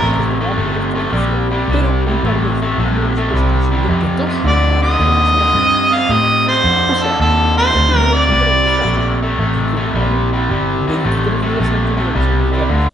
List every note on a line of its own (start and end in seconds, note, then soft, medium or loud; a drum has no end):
0.00 0.56 A1 medium
0.00 0.36 C3 medium
0.00 0.37 A3 medium
0.00 0.37 A#4 medium
0.40 0.56 C3 medium
0.40 0.57 A3 medium
0.58 1.11 G1 medium
0.58 0.91 C3 medium
0.58 0.91 A3 medium
0.95 1.11 C3 medium
0.95 1.11 A3 medium
1.12 1.66 A#1 medium
1.12 1.46 C3 medium
1.12 1.47 G3 medium
1.51 1.67 C3 medium
1.51 1.67 G3 medium
1.68 2.21 C2 medium
1.68 2.02 C3 medium
1.68 2.03 G3 medium
2.06 2.22 C3 medium
2.06 2.22 G3 medium
2.23 2.77 A1 medium
2.23 2.57 C3 medium
2.23 2.58 A3 medium
2.62 2.77 C3 medium
2.62 2.77 A3 medium
2.78 3.32 A#1 medium
2.78 3.12 C3 medium
2.78 3.13 A3 medium
3.17 3.32 C3 medium
3.17 3.32 A3 medium
3.34 3.87 C2 medium
3.34 3.67 C3 medium
3.34 3.68 G3 medium
3.71 3.87 C3 medium
3.71 3.87 G3 medium
3.89 4.42 F2 medium
3.89 4.22 F2 medium
3.89 4.23 C3 medium
4.26 4.42 F2 medium
4.26 4.42 C3 medium
4.44 4.97 D2 medium
4.44 4.78 F2 medium
4.44 4.78 D3 medium
4.44 4.80 D5 medium
4.82 4.97 F2 medium
4.82 4.98 D3 medium
4.82 5.96 D#5 loud
4.99 5.53 D#2 medium
4.99 5.33 F2 medium
4.99 5.33 D3 medium
5.37 5.52 F2 medium
5.37 5.53 D3 medium
5.53 5.87 F2 medium
5.53 6.08 G2 medium
5.53 5.88 C3 medium
5.91 6.07 F2 medium
5.91 6.08 C3 medium
5.91 6.13 F5 loud
6.09 6.43 F2 medium
6.09 6.63 A2 medium
6.09 6.43 C3 medium
6.09 6.47 D#5 loud
6.46 6.62 F2 medium
6.46 6.63 C3 medium
6.46 7.05 C5 loud
6.64 6.98 F2 medium
6.64 7.18 F2 medium
6.64 6.98 D3 medium
7.02 7.18 F2 medium
7.02 7.18 D3 medium
7.02 7.20 A4 medium
7.19 7.73 D#2 medium
7.19 7.53 F2 medium
7.19 7.54 D3 medium
7.19 7.55 A4 medium
7.56 7.73 F2 medium
7.56 7.73 D3 medium
7.56 7.97 C5 loud
7.74 8.28 D2 medium
7.74 8.08 F2 medium
7.74 8.08 C3 medium
7.97 8.15 A#4 loud
8.12 8.28 F2 medium
8.12 8.28 C3 medium
8.12 9.23 D5 medium
8.29 8.83 C2 medium
8.29 8.64 C3 medium
8.29 8.64 G3 medium
8.66 8.83 C3 medium
8.66 8.83 G3 medium
8.84 9.38 A#1 medium
8.84 9.18 C3 medium
8.84 9.19 A3 medium
9.22 9.38 C3 medium
9.22 9.39 A3 medium
9.39 9.93 A1 medium
9.39 9.74 C3 medium
9.39 9.74 A3 medium
9.77 9.93 C3 medium
9.77 9.93 A3 medium
9.94 10.48 A#1 medium
9.94 10.29 C3 medium
9.94 10.29 G3 medium
10.33 10.49 C3 medium
10.33 10.49 G3 medium
10.50 10.85 G1 medium
10.50 10.84 C3 medium
10.50 10.84 G3 medium
10.87 11.04 C3 medium
10.87 11.04 G3 medium
10.87 muted fingered electric bass stroke soft
11.05 11.59 A1 medium
11.05 11.39 C3 medium
11.05 11.39 A3 medium
11.42 11.59 C3 medium
11.42 11.59 A3 medium
11.60 12.14 A#1 medium
11.60 11.94 C3 medium
11.60 11.94 A3 medium
11.97 12.13 C3 medium
11.97 12.14 A3 medium
12.15 12.69 C2 medium
12.15 12.49 C3 medium
12.15 12.49 G3 medium
12.52 12.69 C3 medium
12.52 12.69 G3 medium
12.69 12.89 D2 medium
12.69 12.89 G2 medium
12.69 12.89 D3 medium